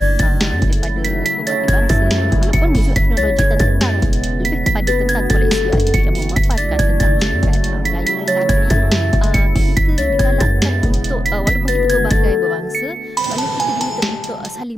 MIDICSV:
0, 0, Header, 1, 7, 480
1, 0, Start_track
1, 0, Key_signature, 3, "minor"
1, 0, Tempo, 425532
1, 1418, Time_signature, 4, 2, 24, 8
1, 16508, End_track
2, 0, Start_track
2, 0, Title_t, "Synth bell"
2, 0, Program_c, 0, 98
2, 0, Note_on_c, 0, 92, 83
2, 186, Note_off_c, 0, 92, 0
2, 221, Note_on_c, 0, 93, 84
2, 1134, Note_off_c, 0, 93, 0
2, 1178, Note_on_c, 0, 95, 80
2, 1386, Note_off_c, 0, 95, 0
2, 1416, Note_on_c, 0, 95, 105
2, 1624, Note_off_c, 0, 95, 0
2, 1656, Note_on_c, 0, 93, 90
2, 1865, Note_off_c, 0, 93, 0
2, 1897, Note_on_c, 0, 92, 93
2, 2105, Note_off_c, 0, 92, 0
2, 2138, Note_on_c, 0, 93, 81
2, 2814, Note_off_c, 0, 93, 0
2, 2856, Note_on_c, 0, 97, 80
2, 3065, Note_off_c, 0, 97, 0
2, 3339, Note_on_c, 0, 95, 102
2, 3546, Note_off_c, 0, 95, 0
2, 3580, Note_on_c, 0, 93, 76
2, 3787, Note_off_c, 0, 93, 0
2, 3821, Note_on_c, 0, 92, 84
2, 4027, Note_off_c, 0, 92, 0
2, 4058, Note_on_c, 0, 93, 83
2, 4973, Note_off_c, 0, 93, 0
2, 5019, Note_on_c, 0, 95, 81
2, 5226, Note_off_c, 0, 95, 0
2, 5259, Note_on_c, 0, 95, 103
2, 5466, Note_off_c, 0, 95, 0
2, 5498, Note_on_c, 0, 93, 83
2, 5705, Note_off_c, 0, 93, 0
2, 5739, Note_on_c, 0, 92, 92
2, 5946, Note_off_c, 0, 92, 0
2, 5977, Note_on_c, 0, 93, 75
2, 6654, Note_off_c, 0, 93, 0
2, 6698, Note_on_c, 0, 97, 76
2, 6906, Note_off_c, 0, 97, 0
2, 7175, Note_on_c, 0, 95, 98
2, 7384, Note_off_c, 0, 95, 0
2, 7418, Note_on_c, 0, 93, 70
2, 7625, Note_off_c, 0, 93, 0
2, 7657, Note_on_c, 0, 92, 83
2, 7865, Note_off_c, 0, 92, 0
2, 7896, Note_on_c, 0, 93, 84
2, 8811, Note_off_c, 0, 93, 0
2, 8859, Note_on_c, 0, 95, 82
2, 9066, Note_off_c, 0, 95, 0
2, 9096, Note_on_c, 0, 95, 99
2, 9304, Note_off_c, 0, 95, 0
2, 9337, Note_on_c, 0, 93, 90
2, 9545, Note_off_c, 0, 93, 0
2, 9576, Note_on_c, 0, 92, 96
2, 9785, Note_off_c, 0, 92, 0
2, 9817, Note_on_c, 0, 93, 82
2, 10494, Note_off_c, 0, 93, 0
2, 10534, Note_on_c, 0, 97, 80
2, 10743, Note_off_c, 0, 97, 0
2, 11015, Note_on_c, 0, 95, 101
2, 11224, Note_off_c, 0, 95, 0
2, 11257, Note_on_c, 0, 93, 77
2, 11465, Note_off_c, 0, 93, 0
2, 11496, Note_on_c, 0, 92, 82
2, 11704, Note_off_c, 0, 92, 0
2, 11736, Note_on_c, 0, 93, 82
2, 12652, Note_off_c, 0, 93, 0
2, 12696, Note_on_c, 0, 95, 82
2, 12905, Note_off_c, 0, 95, 0
2, 12936, Note_on_c, 0, 95, 102
2, 13145, Note_off_c, 0, 95, 0
2, 13175, Note_on_c, 0, 93, 84
2, 13384, Note_off_c, 0, 93, 0
2, 13419, Note_on_c, 0, 92, 93
2, 13626, Note_off_c, 0, 92, 0
2, 13658, Note_on_c, 0, 93, 76
2, 14334, Note_off_c, 0, 93, 0
2, 14378, Note_on_c, 0, 97, 75
2, 14585, Note_off_c, 0, 97, 0
2, 14856, Note_on_c, 0, 83, 97
2, 15064, Note_off_c, 0, 83, 0
2, 15096, Note_on_c, 0, 81, 71
2, 15304, Note_off_c, 0, 81, 0
2, 15338, Note_on_c, 0, 80, 80
2, 15546, Note_off_c, 0, 80, 0
2, 15576, Note_on_c, 0, 81, 82
2, 16491, Note_off_c, 0, 81, 0
2, 16508, End_track
3, 0, Start_track
3, 0, Title_t, "Soft synth lead"
3, 0, Program_c, 1, 80
3, 0, Note_on_c, 1, 74, 89
3, 414, Note_off_c, 1, 74, 0
3, 1657, Note_on_c, 1, 73, 93
3, 2108, Note_off_c, 1, 73, 0
3, 2137, Note_on_c, 1, 76, 81
3, 2814, Note_off_c, 1, 76, 0
3, 3576, Note_on_c, 1, 73, 85
3, 4253, Note_off_c, 1, 73, 0
3, 5500, Note_on_c, 1, 71, 76
3, 5950, Note_off_c, 1, 71, 0
3, 5976, Note_on_c, 1, 69, 90
3, 6653, Note_off_c, 1, 69, 0
3, 7416, Note_on_c, 1, 74, 91
3, 8093, Note_off_c, 1, 74, 0
3, 9335, Note_on_c, 1, 73, 94
3, 9788, Note_off_c, 1, 73, 0
3, 9816, Note_on_c, 1, 76, 85
3, 10494, Note_off_c, 1, 76, 0
3, 11256, Note_on_c, 1, 73, 86
3, 11934, Note_off_c, 1, 73, 0
3, 13179, Note_on_c, 1, 71, 78
3, 13629, Note_off_c, 1, 71, 0
3, 13657, Note_on_c, 1, 69, 92
3, 14334, Note_off_c, 1, 69, 0
3, 16508, End_track
4, 0, Start_track
4, 0, Title_t, "Analog synth pad"
4, 0, Program_c, 2, 89
4, 0, Note_on_c, 2, 49, 82
4, 0, Note_on_c, 2, 54, 75
4, 0, Note_on_c, 2, 57, 74
4, 0, Note_on_c, 2, 64, 91
4, 3298, Note_off_c, 2, 54, 0
4, 3298, Note_off_c, 2, 57, 0
4, 3337, Note_on_c, 2, 56, 76
4, 3337, Note_on_c, 2, 59, 75
4, 5211, Note_off_c, 2, 49, 0
4, 5211, Note_off_c, 2, 64, 0
4, 5238, Note_off_c, 2, 56, 0
4, 5259, Note_on_c, 2, 50, 81
4, 5259, Note_on_c, 2, 57, 75
4, 5259, Note_on_c, 2, 66, 89
4, 7139, Note_off_c, 2, 59, 0
4, 7159, Note_off_c, 2, 50, 0
4, 7159, Note_off_c, 2, 66, 0
4, 7175, Note_on_c, 2, 54, 76
4, 7176, Note_on_c, 2, 49, 84
4, 7176, Note_on_c, 2, 64, 89
4, 10973, Note_off_c, 2, 57, 0
4, 10978, Note_off_c, 2, 49, 0
4, 10978, Note_off_c, 2, 54, 0
4, 11015, Note_on_c, 2, 49, 84
4, 11015, Note_on_c, 2, 56, 75
4, 11015, Note_on_c, 2, 59, 78
4, 12891, Note_off_c, 2, 64, 0
4, 12917, Note_off_c, 2, 49, 0
4, 12917, Note_off_c, 2, 56, 0
4, 12937, Note_on_c, 2, 50, 86
4, 12937, Note_on_c, 2, 57, 76
4, 12937, Note_on_c, 2, 66, 90
4, 14818, Note_off_c, 2, 59, 0
4, 14838, Note_off_c, 2, 50, 0
4, 14838, Note_off_c, 2, 57, 0
4, 14838, Note_off_c, 2, 66, 0
4, 16508, End_track
5, 0, Start_track
5, 0, Title_t, "808-style bass"
5, 0, Program_c, 3, 38
5, 0, Note_on_c, 3, 30, 110
5, 208, Note_off_c, 3, 30, 0
5, 219, Note_on_c, 3, 30, 107
5, 577, Note_on_c, 3, 42, 104
5, 594, Note_off_c, 3, 30, 0
5, 691, Note_off_c, 3, 42, 0
5, 699, Note_on_c, 3, 30, 101
5, 1389, Note_off_c, 3, 30, 0
5, 1898, Note_on_c, 3, 30, 108
5, 2128, Note_off_c, 3, 30, 0
5, 2139, Note_on_c, 3, 42, 104
5, 2599, Note_off_c, 3, 42, 0
5, 2618, Note_on_c, 3, 30, 103
5, 2848, Note_off_c, 3, 30, 0
5, 2858, Note_on_c, 3, 30, 107
5, 3088, Note_off_c, 3, 30, 0
5, 3097, Note_on_c, 3, 30, 110
5, 3328, Note_off_c, 3, 30, 0
5, 3338, Note_on_c, 3, 30, 103
5, 3578, Note_on_c, 3, 37, 104
5, 3595, Note_off_c, 3, 30, 0
5, 3698, Note_on_c, 3, 30, 98
5, 3715, Note_off_c, 3, 37, 0
5, 3812, Note_off_c, 3, 30, 0
5, 3818, Note_on_c, 3, 30, 113
5, 4048, Note_off_c, 3, 30, 0
5, 4058, Note_on_c, 3, 42, 107
5, 4519, Note_off_c, 3, 42, 0
5, 4538, Note_on_c, 3, 28, 105
5, 5229, Note_off_c, 3, 28, 0
5, 5258, Note_on_c, 3, 30, 110
5, 5949, Note_off_c, 3, 30, 0
5, 5979, Note_on_c, 3, 30, 101
5, 6439, Note_off_c, 3, 30, 0
5, 6458, Note_on_c, 3, 42, 102
5, 6688, Note_off_c, 3, 42, 0
5, 6698, Note_on_c, 3, 30, 104
5, 7158, Note_off_c, 3, 30, 0
5, 7178, Note_on_c, 3, 30, 104
5, 7538, Note_on_c, 3, 37, 100
5, 7555, Note_off_c, 3, 30, 0
5, 7652, Note_off_c, 3, 37, 0
5, 7658, Note_on_c, 3, 30, 107
5, 7888, Note_off_c, 3, 30, 0
5, 7898, Note_on_c, 3, 30, 101
5, 8257, Note_on_c, 3, 42, 100
5, 8274, Note_off_c, 3, 30, 0
5, 8371, Note_off_c, 3, 42, 0
5, 8378, Note_on_c, 3, 30, 109
5, 9069, Note_off_c, 3, 30, 0
5, 9577, Note_on_c, 3, 30, 112
5, 9808, Note_off_c, 3, 30, 0
5, 9818, Note_on_c, 3, 42, 102
5, 10278, Note_off_c, 3, 42, 0
5, 10298, Note_on_c, 3, 30, 107
5, 10528, Note_off_c, 3, 30, 0
5, 10538, Note_on_c, 3, 30, 106
5, 10768, Note_off_c, 3, 30, 0
5, 10777, Note_on_c, 3, 30, 109
5, 11008, Note_off_c, 3, 30, 0
5, 11017, Note_on_c, 3, 30, 108
5, 11257, Note_on_c, 3, 37, 100
5, 11273, Note_off_c, 3, 30, 0
5, 11377, Note_on_c, 3, 30, 96
5, 11394, Note_off_c, 3, 37, 0
5, 11491, Note_off_c, 3, 30, 0
5, 11497, Note_on_c, 3, 30, 111
5, 11727, Note_off_c, 3, 30, 0
5, 11738, Note_on_c, 3, 42, 102
5, 12199, Note_off_c, 3, 42, 0
5, 12217, Note_on_c, 3, 28, 105
5, 12909, Note_off_c, 3, 28, 0
5, 12937, Note_on_c, 3, 30, 108
5, 13628, Note_off_c, 3, 30, 0
5, 13657, Note_on_c, 3, 30, 104
5, 13888, Note_off_c, 3, 30, 0
5, 16508, End_track
6, 0, Start_track
6, 0, Title_t, "Downlifter"
6, 0, Program_c, 4, 103
6, 14857, Note_on_c, 4, 60, 87
6, 16508, Note_off_c, 4, 60, 0
6, 16508, End_track
7, 0, Start_track
7, 0, Title_t, "Drums"
7, 215, Note_on_c, 9, 42, 86
7, 218, Note_on_c, 9, 36, 96
7, 328, Note_off_c, 9, 42, 0
7, 331, Note_off_c, 9, 36, 0
7, 457, Note_on_c, 9, 42, 73
7, 459, Note_on_c, 9, 38, 113
7, 461, Note_on_c, 9, 26, 91
7, 570, Note_off_c, 9, 42, 0
7, 572, Note_off_c, 9, 38, 0
7, 574, Note_off_c, 9, 26, 0
7, 698, Note_on_c, 9, 36, 93
7, 698, Note_on_c, 9, 42, 49
7, 811, Note_off_c, 9, 36, 0
7, 811, Note_off_c, 9, 42, 0
7, 819, Note_on_c, 9, 42, 84
7, 931, Note_off_c, 9, 42, 0
7, 937, Note_on_c, 9, 42, 89
7, 1050, Note_off_c, 9, 42, 0
7, 1179, Note_on_c, 9, 42, 74
7, 1292, Note_off_c, 9, 42, 0
7, 1418, Note_on_c, 9, 42, 97
7, 1531, Note_off_c, 9, 42, 0
7, 1655, Note_on_c, 9, 42, 92
7, 1768, Note_off_c, 9, 42, 0
7, 1898, Note_on_c, 9, 36, 89
7, 1899, Note_on_c, 9, 42, 79
7, 2011, Note_off_c, 9, 36, 0
7, 2012, Note_off_c, 9, 42, 0
7, 2136, Note_on_c, 9, 42, 89
7, 2138, Note_on_c, 9, 36, 99
7, 2248, Note_off_c, 9, 42, 0
7, 2251, Note_off_c, 9, 36, 0
7, 2376, Note_on_c, 9, 42, 75
7, 2378, Note_on_c, 9, 38, 112
7, 2380, Note_on_c, 9, 26, 90
7, 2489, Note_off_c, 9, 42, 0
7, 2490, Note_off_c, 9, 38, 0
7, 2492, Note_off_c, 9, 26, 0
7, 2617, Note_on_c, 9, 42, 48
7, 2618, Note_on_c, 9, 36, 92
7, 2730, Note_off_c, 9, 42, 0
7, 2731, Note_off_c, 9, 36, 0
7, 2737, Note_on_c, 9, 42, 82
7, 2850, Note_off_c, 9, 42, 0
7, 2856, Note_on_c, 9, 42, 83
7, 2858, Note_on_c, 9, 36, 96
7, 2969, Note_off_c, 9, 42, 0
7, 2971, Note_off_c, 9, 36, 0
7, 3097, Note_on_c, 9, 36, 89
7, 3098, Note_on_c, 9, 46, 81
7, 3210, Note_off_c, 9, 36, 0
7, 3211, Note_off_c, 9, 46, 0
7, 3338, Note_on_c, 9, 36, 122
7, 3338, Note_on_c, 9, 42, 92
7, 3450, Note_off_c, 9, 36, 0
7, 3451, Note_off_c, 9, 42, 0
7, 3576, Note_on_c, 9, 42, 86
7, 3688, Note_off_c, 9, 42, 0
7, 3818, Note_on_c, 9, 36, 90
7, 3818, Note_on_c, 9, 42, 82
7, 3931, Note_off_c, 9, 36, 0
7, 3931, Note_off_c, 9, 42, 0
7, 4055, Note_on_c, 9, 42, 83
7, 4058, Note_on_c, 9, 36, 96
7, 4167, Note_off_c, 9, 42, 0
7, 4171, Note_off_c, 9, 36, 0
7, 4295, Note_on_c, 9, 42, 76
7, 4297, Note_on_c, 9, 38, 113
7, 4299, Note_on_c, 9, 26, 93
7, 4408, Note_off_c, 9, 42, 0
7, 4410, Note_off_c, 9, 38, 0
7, 4412, Note_off_c, 9, 26, 0
7, 4537, Note_on_c, 9, 42, 49
7, 4538, Note_on_c, 9, 36, 93
7, 4650, Note_off_c, 9, 42, 0
7, 4651, Note_off_c, 9, 36, 0
7, 4658, Note_on_c, 9, 42, 85
7, 4770, Note_off_c, 9, 42, 0
7, 4778, Note_on_c, 9, 42, 87
7, 4890, Note_off_c, 9, 42, 0
7, 5018, Note_on_c, 9, 42, 74
7, 5131, Note_off_c, 9, 42, 0
7, 5259, Note_on_c, 9, 42, 92
7, 5372, Note_off_c, 9, 42, 0
7, 5496, Note_on_c, 9, 42, 89
7, 5609, Note_off_c, 9, 42, 0
7, 5740, Note_on_c, 9, 42, 81
7, 5853, Note_off_c, 9, 42, 0
7, 5975, Note_on_c, 9, 42, 87
7, 5978, Note_on_c, 9, 36, 96
7, 6088, Note_off_c, 9, 42, 0
7, 6091, Note_off_c, 9, 36, 0
7, 6216, Note_on_c, 9, 42, 77
7, 6218, Note_on_c, 9, 38, 113
7, 6220, Note_on_c, 9, 26, 86
7, 6329, Note_off_c, 9, 42, 0
7, 6331, Note_off_c, 9, 38, 0
7, 6333, Note_off_c, 9, 26, 0
7, 6458, Note_on_c, 9, 36, 93
7, 6458, Note_on_c, 9, 42, 48
7, 6538, Note_off_c, 9, 42, 0
7, 6538, Note_on_c, 9, 42, 66
7, 6571, Note_off_c, 9, 36, 0
7, 6618, Note_off_c, 9, 42, 0
7, 6618, Note_on_c, 9, 42, 84
7, 6697, Note_off_c, 9, 42, 0
7, 6697, Note_on_c, 9, 42, 83
7, 6698, Note_on_c, 9, 36, 94
7, 6810, Note_off_c, 9, 42, 0
7, 6811, Note_off_c, 9, 36, 0
7, 6938, Note_on_c, 9, 42, 46
7, 6939, Note_on_c, 9, 46, 77
7, 7018, Note_off_c, 9, 42, 0
7, 7018, Note_on_c, 9, 42, 52
7, 7052, Note_off_c, 9, 46, 0
7, 7099, Note_off_c, 9, 42, 0
7, 7099, Note_on_c, 9, 42, 59
7, 7178, Note_off_c, 9, 42, 0
7, 7178, Note_on_c, 9, 36, 118
7, 7178, Note_on_c, 9, 42, 67
7, 7258, Note_off_c, 9, 42, 0
7, 7258, Note_on_c, 9, 42, 71
7, 7290, Note_off_c, 9, 36, 0
7, 7338, Note_off_c, 9, 42, 0
7, 7338, Note_on_c, 9, 42, 78
7, 7416, Note_off_c, 9, 42, 0
7, 7416, Note_on_c, 9, 42, 91
7, 7529, Note_off_c, 9, 42, 0
7, 7658, Note_on_c, 9, 36, 91
7, 7660, Note_on_c, 9, 42, 80
7, 7771, Note_off_c, 9, 36, 0
7, 7772, Note_off_c, 9, 42, 0
7, 7896, Note_on_c, 9, 42, 89
7, 7898, Note_on_c, 9, 36, 96
7, 8009, Note_off_c, 9, 42, 0
7, 8011, Note_off_c, 9, 36, 0
7, 8137, Note_on_c, 9, 42, 76
7, 8138, Note_on_c, 9, 38, 115
7, 8140, Note_on_c, 9, 26, 88
7, 8250, Note_off_c, 9, 42, 0
7, 8251, Note_off_c, 9, 38, 0
7, 8253, Note_off_c, 9, 26, 0
7, 8378, Note_on_c, 9, 36, 93
7, 8378, Note_on_c, 9, 42, 49
7, 8491, Note_off_c, 9, 36, 0
7, 8491, Note_off_c, 9, 42, 0
7, 8498, Note_on_c, 9, 42, 84
7, 8611, Note_off_c, 9, 42, 0
7, 8617, Note_on_c, 9, 42, 87
7, 8730, Note_off_c, 9, 42, 0
7, 8859, Note_on_c, 9, 42, 73
7, 8972, Note_off_c, 9, 42, 0
7, 9098, Note_on_c, 9, 42, 95
7, 9211, Note_off_c, 9, 42, 0
7, 9335, Note_on_c, 9, 42, 91
7, 9448, Note_off_c, 9, 42, 0
7, 9577, Note_on_c, 9, 36, 89
7, 9578, Note_on_c, 9, 42, 79
7, 9690, Note_off_c, 9, 36, 0
7, 9691, Note_off_c, 9, 42, 0
7, 9815, Note_on_c, 9, 42, 86
7, 9818, Note_on_c, 9, 36, 96
7, 9928, Note_off_c, 9, 42, 0
7, 9931, Note_off_c, 9, 36, 0
7, 10056, Note_on_c, 9, 42, 76
7, 10057, Note_on_c, 9, 38, 112
7, 10059, Note_on_c, 9, 26, 92
7, 10168, Note_off_c, 9, 42, 0
7, 10170, Note_off_c, 9, 38, 0
7, 10172, Note_off_c, 9, 26, 0
7, 10298, Note_on_c, 9, 36, 94
7, 10298, Note_on_c, 9, 42, 50
7, 10410, Note_off_c, 9, 42, 0
7, 10411, Note_off_c, 9, 36, 0
7, 10418, Note_on_c, 9, 42, 84
7, 10530, Note_off_c, 9, 42, 0
7, 10537, Note_on_c, 9, 42, 89
7, 10538, Note_on_c, 9, 36, 98
7, 10650, Note_off_c, 9, 36, 0
7, 10650, Note_off_c, 9, 42, 0
7, 10777, Note_on_c, 9, 36, 93
7, 10778, Note_on_c, 9, 46, 81
7, 10890, Note_off_c, 9, 36, 0
7, 10891, Note_off_c, 9, 46, 0
7, 11017, Note_on_c, 9, 36, 124
7, 11018, Note_on_c, 9, 42, 94
7, 11130, Note_off_c, 9, 36, 0
7, 11130, Note_off_c, 9, 42, 0
7, 11255, Note_on_c, 9, 42, 93
7, 11368, Note_off_c, 9, 42, 0
7, 11497, Note_on_c, 9, 36, 88
7, 11498, Note_on_c, 9, 42, 79
7, 11610, Note_off_c, 9, 36, 0
7, 11611, Note_off_c, 9, 42, 0
7, 11735, Note_on_c, 9, 42, 85
7, 11738, Note_on_c, 9, 36, 99
7, 11848, Note_off_c, 9, 42, 0
7, 11851, Note_off_c, 9, 36, 0
7, 11976, Note_on_c, 9, 42, 75
7, 11978, Note_on_c, 9, 38, 113
7, 11980, Note_on_c, 9, 26, 88
7, 12089, Note_off_c, 9, 42, 0
7, 12091, Note_off_c, 9, 38, 0
7, 12093, Note_off_c, 9, 26, 0
7, 12217, Note_on_c, 9, 42, 49
7, 12218, Note_on_c, 9, 36, 92
7, 12330, Note_off_c, 9, 36, 0
7, 12330, Note_off_c, 9, 42, 0
7, 12337, Note_on_c, 9, 42, 83
7, 12450, Note_off_c, 9, 42, 0
7, 12456, Note_on_c, 9, 42, 84
7, 12569, Note_off_c, 9, 42, 0
7, 12698, Note_on_c, 9, 42, 77
7, 12811, Note_off_c, 9, 42, 0
7, 12938, Note_on_c, 9, 42, 92
7, 13051, Note_off_c, 9, 42, 0
7, 13175, Note_on_c, 9, 42, 89
7, 13288, Note_off_c, 9, 42, 0
7, 13418, Note_on_c, 9, 42, 82
7, 13531, Note_off_c, 9, 42, 0
7, 13654, Note_on_c, 9, 42, 87
7, 13658, Note_on_c, 9, 36, 101
7, 13767, Note_off_c, 9, 42, 0
7, 13771, Note_off_c, 9, 36, 0
7, 14857, Note_on_c, 9, 49, 94
7, 14858, Note_on_c, 9, 42, 88
7, 14938, Note_off_c, 9, 42, 0
7, 14938, Note_on_c, 9, 42, 72
7, 14970, Note_off_c, 9, 49, 0
7, 15017, Note_off_c, 9, 42, 0
7, 15017, Note_on_c, 9, 42, 74
7, 15095, Note_off_c, 9, 42, 0
7, 15095, Note_on_c, 9, 42, 86
7, 15208, Note_off_c, 9, 42, 0
7, 15339, Note_on_c, 9, 42, 78
7, 15452, Note_off_c, 9, 42, 0
7, 15575, Note_on_c, 9, 42, 83
7, 15688, Note_off_c, 9, 42, 0
7, 15817, Note_on_c, 9, 42, 75
7, 15818, Note_on_c, 9, 38, 106
7, 15820, Note_on_c, 9, 26, 86
7, 15930, Note_off_c, 9, 42, 0
7, 15931, Note_off_c, 9, 38, 0
7, 15933, Note_off_c, 9, 26, 0
7, 16060, Note_on_c, 9, 42, 77
7, 16173, Note_off_c, 9, 42, 0
7, 16298, Note_on_c, 9, 42, 82
7, 16410, Note_off_c, 9, 42, 0
7, 16508, End_track
0, 0, End_of_file